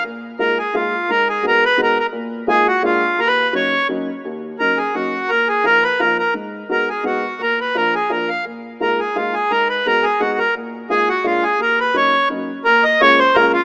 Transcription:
<<
  \new Staff \with { instrumentName = "Accordion" } { \time 3/4 \key ees \minor \tempo 4 = 172 r4 bes'8 aes'8 f'4 | bes'8 aes'8 bes'8 ces''8 bes'8 bes'8 | r4 aes'8 ges'8 f'4 | bes'16 ces''8. des''4 r4 |
r4 bes'8 aes'8 ges'4 | bes'8 aes'8 bes'8 ces''8 bes'8 bes'8 | r4 bes'8 aes'8 ges'4 | bes'8 ces''8 bes'8 aes'8 bes'8 f''8 |
r4 bes'8 aes'8 f'8 aes'8 | bes'8 ces''8 bes'8 aes'8 ges'8 bes'8 | r4 aes'8 ges'8 f'8 aes'8 | bes'8 ces''8 des''4 r4 |
\key bes \minor bes'8 ees''8 des''8 c''8 bes'8 f'8 | }
  \new Staff \with { instrumentName = "Upright piano" } { \time 3/4 \key ees \minor bes,4 <aes bes ees' f'>8 r8 <aes bes ees' f'>8 r8 | aes,4 <aes ces' ees' ges'>8 r8 <aes ces' ees' ges'>8 r8 | bes,4 <aes bes ees' f'>8 r8 <aes bes d' f'>8 r8 | ees,4 <ges bes des' ees'>8 r8 <ges bes des' ees'>8 r8 |
ees,4 <ges bes des' ees'>8 r8 <ges bes des' ees'>8 r8 | bes,4 <f bes ees' f'>8 r8 <f bes ees' f'>8 r8 | aes,4 <aes ces' ees' ges'>8 r8 <aes ces' ees' ges'>8 r8 | bes,4 <f bes d' f'>8 r8 <f bes d' f'>8 r8 |
bes,4 <aes bes ees' f'>8 r8 <aes bes ees' f'>8 r8 | aes,4 <aes ces' ees' ges'>8 r8 <aes ces' ees' ges'>8 r8 | bes,4 <aes bes ees' f'>8 r8 <aes bes d' f'>8 r8 | ees,4 <ges bes des' ees'>8 r8 <ges bes des' ees'>8 r8 |
\key bes \minor bes,4 <aes bes des' f'>8 r8 <aes bes des' f'>8 r8 | }
>>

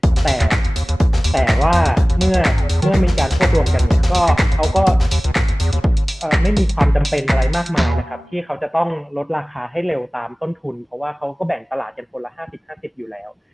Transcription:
<<
  \new Staff \with { instrumentName = "Acid bass" } { \clef bass \time 4/4 \key des \dorian \tempo 4 = 124 ees,16 ees,16 ees,16 ees,16 aes,16 ees,16 ees,16 ees,16 ees,16 ees,16 ees,16 des,16 aes,16 ees,16 fes,16 ees,16 | ees,16 ees,16 ees,16 des,16 aes,16 fes,16 fes,16 ees16 des,16 ees,16 ees,16 des,16 aes,16 fes,16 fes,16 des,16 | ees,16 ees,16 ees,16 ees,16 aes,16 ees,16 ees,16 ees,16 ees,16 ees,16 ees,16 des,16 aes,16 ees,16 fes,16 ees,16 | r1 |
ees,8 r2. r8 | r1 | }
  \new DrumStaff \with { instrumentName = "Drums" } \drummode { \time 4/4 <hh bd>16 <hh sn>16 <hh hho>16 <hc hh>16 <hc hh bd sn>16 hh16 <hh hho>16 hh16 <hh bd>16 sn16 <hh hho>16 hh16 <hc hh bd sn>16 hh16 <hh hho>16 hh16 | <hh bd>16 hh16 <hh hho>16 hh16 <hc hh bd sn>16 hh16 <hh hho>16 hh16 <hc hh bd>16 sn16 <hh hho>16 <hh sn>16 <hc hh bd sn>16 hh16 <hh hho>16 hh16 | <hh bd>16 <hh sn>16 <hh hho>16 <hc hh>16 <hc hh bd sn>16 hh16 <hh hho>16 hh16 <hh bd>16 sn16 <hh hho>16 hh16 <hc hh bd sn>16 hh16 <hh hho>16 hh16 | bd16 hh16 hho16 hh16 <hc bd>16 hh16 <hho bd>16 hh16 <hc bd>8 hho16 hh16 <hc bd>16 hh16 hho16 hh16 |
<hc sn>4 r4 r4 r4 | r4 r4 r4 r4 | }
>>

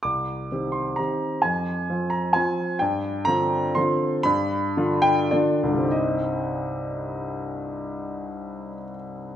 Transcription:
\new Staff \with { instrumentName = "Grand piano" } { \time 3/4 \key c \minor \tempo 4 = 120 << { d'''4. c'''8 bes''4 | aes''4. bes''8 aes''4 | g''4 bes''4 c'''4 | b''4. g''8 d''4 |
<c, g, g c' ees' g' ees''>2.~ | <c, g, g c' ees' g' ees''>2. | } \\ { c,4 <ees c' g'>4 <ees c' g'>4 | f,4 <f c' f'>4 <f c' f'>4 | g,4 <d c' f'>4 <d c' f'>4 | g,4 <d d' f'>4 <d d' f'>4 |
r2. | r2. | } >> }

